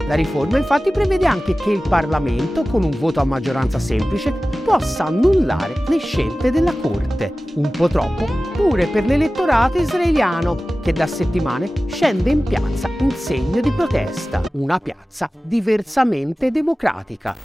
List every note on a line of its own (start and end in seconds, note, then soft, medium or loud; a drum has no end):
0.00 0.18 G#3 medium
0.00 0.18 D#4 medium
0.00 0.18 F4 medium
0.00 0.16 A#4 medium
0.00 0.19 C5 medium
0.14 0.22 F1 loud
0.14 0.50 G#4 medium
0.14 kick medium
0.14 closed hi-hat medium
0.24 1.17 G#3 medium
0.24 1.18 D#4 medium
0.24 1.18 F4 medium
0.24 1.18 A#4 medium
0.24 snare loud
0.24 clap medium
0.24 closed hi-hat medium
0.41 0.46 G1 soft
0.41 closed hi-hat medium
0.51 0.64 G1 medium
0.51 1.23 D#5 loud
0.51 kick medium
0.51 closed hi-hat medium
0.67 closed hi-hat medium
0.77 closed hi-hat medium
0.95 1.03 G1 medium
0.95 closed hi-hat medium
1.04 kick loud
1.04 closed hi-hat medium
1.21 1.30 G#1 medium
1.21 1.57 D5 loud
1.21 closed hi-hat soft
1.31 snare loud
1.31 clap medium
1.31 closed hi-hat medium
1.48 kick loud
1.48 closed hi-hat medium
1.58 1.76 C5 medium
1.58 closed hi-hat medium
1.75 3.37 A#4 medium
1.75 closed hi-hat soft
1.85 1.98 A#1 loud
1.85 2.33 G#3 medium
1.85 2.33 D4 medium
1.85 2.33 F4 medium
1.85 1.94 A4 medium
1.85 kick loud
1.85 closed hi-hat medium
1.93 2.36 A#4 medium
2.02 closed hi-hat soft
2.12 kick medium
2.12 closed hi-hat medium
2.29 2.37 A#1 loud
2.29 kick medium
2.29 closed hi-hat medium
2.38 3.32 G#3 medium
2.38 3.32 D4 medium
2.38 3.32 F4 medium
2.38 3.32 A#4 loud
2.38 snare loud
2.38 clap medium
2.38 closed hi-hat medium
2.55 closed hi-hat medium
2.66 2.87 A#1 medium
2.66 kick medium
2.66 closed hi-hat medium
2.82 closed hi-hat medium
2.93 snare medium
2.93 closed hi-hat medium
3.09 closed hi-hat medium
3.19 kick loud
3.19 closed hi-hat medium
3.36 closed hi-hat soft
3.46 snare loud
3.46 clap medium
3.46 closed hi-hat medium
3.62 3.71 G#1 medium
3.62 kick medium
3.62 closed hi-hat medium
3.73 3.86 A#1 medium
3.73 closed hi-hat medium
3.90 3.98 B1 medium
3.90 closed hi-hat soft
3.99 4.13 C2 loud
3.99 4.47 A#3 medium
3.99 4.47 D4 medium
3.99 4.47 D#4 medium
3.99 4.47 C5 medium
3.99 4.82 C5 medium
3.99 kick loud
3.99 closed hi-hat medium
4.16 muted clean electric guitar stroke soft
4.16 closed hi-hat soft
4.26 4.39 A#3 medium
4.26 kick medium
4.26 closed hi-hat medium
4.43 4.51 A#1 medium
4.43 4.51 C4 medium
4.43 kick medium
4.43 closed hi-hat medium
4.53 5.46 A#3 medium
4.53 5.46 C4 medium
4.53 5.47 D#4 medium
4.53 5.47 C5 medium
4.53 snare loud
4.53 clap medium
4.53 closed hi-hat medium
4.70 4.74 C2 soft
4.70 4.77 D#4 medium
4.70 closed hi-hat soft
4.80 4.93 C2 medium
4.80 5.62 D#5 loud
4.80 muted clean electric guitar stroke soft
4.80 kick medium
4.80 closed hi-hat medium
4.96 5.04 C4 medium
4.96 closed hi-hat medium
5.07 5.19 C4 medium
5.07 closed hi-hat medium
5.23 5.32 C2 medium
5.23 muted clean electric guitar stroke soft
5.23 closed hi-hat medium
5.33 kick loud
5.33 closed hi-hat medium
5.50 5.59 D#2 medium
5.50 5.58 D#4 medium
5.50 closed hi-hat medium
5.60 6.16 D5 loud
5.60 muted clean electric guitar stroke soft
5.60 snare loud
5.60 clap medium
5.60 closed hi-hat medium
5.76 kick loud
5.76 closed hi-hat medium
5.87 6.00 C4 medium
5.87 closed hi-hat medium
6.03 6.11 A#3 medium
6.03 closed hi-hat soft
6.13 6.27 C2 loud
6.13 6.61 A#3 medium
6.13 6.61 D4 medium
6.13 6.61 D#4 medium
6.13 6.61 C5 medium
6.13 7.18 C5 medium
6.13 kick loud
6.13 closed hi-hat medium
6.30 muted clean electric guitar stroke soft
6.30 closed hi-hat soft
6.40 6.53 A#3 medium
6.40 kick medium
6.40 closed hi-hat medium
6.57 6.65 C2 medium
6.57 6.65 C4 medium
6.57 kick medium
6.57 closed hi-hat medium
6.67 7.60 A#3 medium
6.67 7.60 D4 medium
6.67 7.61 D#4 medium
6.67 7.61 C5 medium
6.67 snare loud
6.67 clap medium
6.67 closed hi-hat medium
6.84 6.92 D#4 medium
6.84 closed hi-hat medium
6.94 7.15 C2 medium
6.94 muted clean electric guitar stroke soft
6.94 kick medium
6.94 closed hi-hat medium
7.11 7.18 C4 medium
7.11 closed hi-hat medium
7.21 7.33 C4 medium
7.21 closed hi-hat medium
7.38 muted clean electric guitar stroke soft
7.38 closed hi-hat medium
7.48 closed hi-hat medium
7.64 7.72 D#4 medium
7.64 closed hi-hat medium
7.74 muted clean electric guitar stroke soft
7.74 snare loud
7.74 clap medium
7.74 closed hi-hat medium
7.91 7.99 A#1 medium
7.91 kick medium
7.91 closed hi-hat medium
8.01 8.15 D#1 medium
8.01 8.14 C4 medium
8.01 8.18 G#4 medium
8.01 closed hi-hat medium
8.18 8.26 E1 medium
8.18 8.26 A#3 medium
8.18 8.52 C5 medium
8.18 closed hi-hat soft
8.28 8.41 F1 loud
8.28 8.75 G#3 medium
8.28 8.76 D#4 medium
8.28 8.76 F4 medium
8.28 8.76 C5 medium
8.28 kick loud
8.28 closed hi-hat medium
8.45 muted clean electric guitar stroke soft
8.45 closed hi-hat medium
8.51 8.68 A#3 medium
8.51 8.56 A4 medium
8.51 kick medium
8.51 closed hi-hat medium
8.57 8.83 A#4 medium
8.71 8.80 F1 loud
8.71 8.79 C4 medium
8.71 kick medium
8.71 closed hi-hat medium
8.82 9.75 G#3 medium
8.82 9.75 D#4 medium
8.82 9.75 F4 medium
8.82 9.33 G#4 medium
8.82 9.75 C5 medium
8.82 snare loud
8.82 clap medium
8.82 closed hi-hat medium
8.98 9.02 G1 medium
8.98 9.06 D#4 medium
8.98 closed hi-hat medium
9.09 9.22 G1 medium
9.09 muted clean electric guitar stroke soft
9.09 kick medium
9.09 closed hi-hat medium
9.25 9.33 C4 medium
9.25 closed hi-hat medium
9.35 9.48 C4 medium
9.35 9.87 C5 loud
9.35 closed hi-hat medium
9.52 9.60 G1 loud
9.52 muted clean electric guitar stroke soft
9.52 closed hi-hat medium
9.62 kick medium
9.62 closed hi-hat medium
9.79 9.87 G#1 medium
9.79 9.87 D#4 medium
9.79 closed hi-hat medium
9.89 9.98 D#5 loud
9.89 muted clean electric guitar stroke soft
9.89 snare loud
9.89 clap medium
9.89 closed hi-hat medium
10.05 kick loud
10.05 closed hi-hat medium
10.16 10.28 C4 medium
10.16 12.00 D5 medium
10.16 closed hi-hat medium
10.32 10.40 A#3 medium
10.32 closed hi-hat soft
10.42 10.56 A#1 loud
10.42 10.90 G#3 medium
10.42 10.90 D4 medium
10.42 10.90 F4 medium
10.42 10.51 A4 medium
10.42 kick loud
10.42 closed hi-hat medium
10.50 10.94 A#4 medium
10.59 muted clean electric guitar stroke soft
10.59 closed hi-hat medium
10.69 10.82 A#3 medium
10.69 kick medium
10.69 closed hi-hat medium
10.85 10.94 A#1 loud
10.85 10.94 C4 medium
10.85 kick medium
10.85 closed hi-hat medium
10.96 11.89 G#3 medium
10.96 11.89 D4 medium
10.96 11.89 F4 medium
10.96 11.90 A#4 loud
10.96 snare loud
10.96 clap medium
10.96 closed hi-hat medium
11.13 11.20 D4 medium
11.13 closed hi-hat medium
11.23 11.44 A#1 medium
11.23 muted clean electric guitar stroke soft
11.23 kick medium
11.23 closed hi-hat medium
11.39 11.47 C4 medium
11.39 closed hi-hat medium
11.50 11.62 C4 medium
11.50 snare medium
11.50 closed hi-hat medium
11.66 muted clean electric guitar stroke soft
11.66 closed hi-hat medium
11.76 kick loud
11.76 closed hi-hat medium
11.93 12.01 D4 medium
11.93 closed hi-hat medium
12.03 muted clean electric guitar stroke soft
12.03 snare loud
12.03 clap medium
12.03 closed hi-hat medium
12.20 12.28 G#1 medium
12.20 kick medium
12.20 closed hi-hat medium
12.30 12.43 F#1 medium
12.30 12.42 C4 medium
12.30 closed hi-hat medium
12.47 12.55 G1 medium
12.47 12.54 A#3 medium
12.47 closed hi-hat soft
12.56 12.78 G#1 loud
12.56 13.50 G#3 medium
12.56 13.50 C4 medium
12.56 13.50 G4 medium
12.56 13.50 A#4 loud
12.56 kick loud
12.56 closed hi-hat medium
12.56 crash medium
12.73 muted clean electric guitar stroke soft
12.73 closed hi-hat soft
12.83 12.96 A#3 medium
12.83 13.67 A#4 medium
12.83 kick medium
12.83 closed hi-hat medium
13.00 13.08 A#1 loud
13.00 13.08 C4 medium
13.00 kick medium
13.00 closed hi-hat medium
13.10 snare loud
13.10 clap medium
13.10 closed hi-hat medium
13.27 13.31 C2 soft
13.27 13.35 D#4 medium
13.27 closed hi-hat medium
13.37 13.50 C2 loud
13.37 muted clean electric guitar stroke soft
13.37 kick medium
13.37 open hi-hat medium
13.53 13.61 C4 medium
13.53 closed hi-hat medium
13.64 13.77 G#1 loud
13.64 13.76 C4 medium
13.64 14.46 C5 loud
13.64 closed hi-hat medium
13.80 muted clean electric guitar stroke soft
13.80 closed hi-hat medium
13.90 14.04 G#2 medium
13.90 14.44 G#3 medium
13.90 14.44 C4 medium
13.90 14.44 G4 medium
13.90 14.45 A#4 medium
13.90 kick loud
13.90 closed hi-hat medium
14.07 14.15 D#4 medium
14.07 closed hi-hat medium
14.17 muted clean electric guitar stroke soft
14.17 snare loud
14.17 clap medium
14.17 closed hi-hat medium
14.34 14.42 F2 loud
14.34 kick loud
14.34 closed hi-hat medium
14.44 14.49 D#2 medium
14.44 14.49 F3 medium
14.44 14.49 C4 medium
14.44 14.49 D#4 medium
14.44 14.49 F4 medium
14.44 14.49 G4 medium
14.44 open hi-hat medium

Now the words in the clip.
La riforma infatti prevede anche che il Parlamento, con un voto a maggioranza semplice, possa annullare le scelte della Corte. Un po' troppo pure per l'elettorato israeliano che da settimane scende in piazza in segno di protesta, una piazza diversamente democratica.